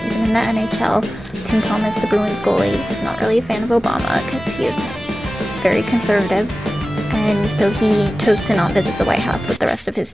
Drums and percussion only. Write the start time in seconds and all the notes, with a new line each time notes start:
0.10 snare
0.25 kick, open hi-hat
0.41 snare
0.56 open hi-hat
0.72 snare
0.88 open hi-hat
1.03 snare
1.17 open hi-hat
1.33 snare
1.49 kick, crash
1.65 snare
1.80 open hi-hat
1.96 snare
2.11 open hi-hat
2.28 snare
2.43 open hi-hat
2.59 snare
2.74 kick, open hi-hat
2.90 snare
3.06 open hi-hat
3.22 snare
3.37 open hi-hat
3.53 snare
3.68 open hi-hat
3.84 snare
4.00 kick, open hi-hat
4.16 snare
4.31 open hi-hat
4.47 snare
4.62 open hi-hat
4.78 snare
4.93 open hi-hat
5.09 snare
5.24 kick, open hi-hat
5.40 snare
5.56 open hi-hat
5.73 snare
5.88 snare
6.04 snare
6.19 snare
6.35 snare
6.50 kick, ride
6.66 snare
6.81 kick, ride
6.98 snare
7.12 kick, ride
7.28 snare
7.44 kick, ride
7.59 snare
7.75 kick, ride
7.91 snare
8.06 kick, ride
8.22 snare
8.38 kick, ride
8.54 snare
8.69 kick, ride
8.85 snare
9.01 kick, ride
9.17 snare
9.32 kick, ride
9.48 snare